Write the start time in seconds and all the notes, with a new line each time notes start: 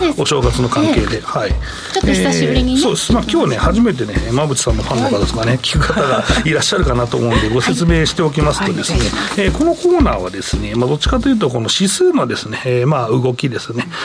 0.17 snare, closed hi-hat
0.43 kick, crash, tambourine
0.57 tambourine
0.70 open hi-hat
0.97 kick, snare, tambourine
1.24 open hi-hat, tambourine
1.38 tambourine
1.50 kick, tambourine
1.76 open hi-hat, tambourine
2.03 kick, snare, tambourine
2.16 snare, tambourine
2.29 open hi-hat, tambourine
2.56 kick, tambourine
2.69 tambourine
2.83 open hi-hat
3.09 kick, snare, tambourine
3.35 open hi-hat, tambourine
3.49 tambourine
3.63 kick, tambourine
3.90 open hi-hat
4.15 kick, snare, tambourine
4.29 tambourine
4.42 open hi-hat, tambourine
4.69 kick, tambourine, crash
4.82 tambourine
4.95 open hi-hat
5.22 kick, snare, tambourine
5.48 open hi-hat, tambourine
5.61 tambourine
5.75 kick, tambourine
6.01 open hi-hat, tambourine
6.28 kick, snare, tambourine
6.42 tambourine
6.56 open hi-hat, tambourine
6.82 kick
6.95 snare, tambourine
7.09 open hi-hat, tambourine
7.23 tambourine
7.36 kick, snare, tambourine
7.49 tambourine
7.62 open hi-hat, tambourine
7.88 kick, tambourine
8.02 tambourine
8.16 open hi-hat
8.28 tambourine
8.41 kick, snare, tambourine
8.54 snare, tambourine
8.67 open hi-hat, tambourine
8.94 kick, tambourine, crash
9.06 snare, tambourine
9.21 open hi-hat
9.46 kick, snare, tambourine
9.72 open hi-hat, tambourine
9.86 tambourine
10.00 kick, tambourine
10.26 open hi-hat, tambourine
10.53 kick, snare, tambourine
10.67 tambourine
10.80 open hi-hat, tambourine
11.06 kick, tambourine
11.20 snare, tambourine
11.33 open hi-hat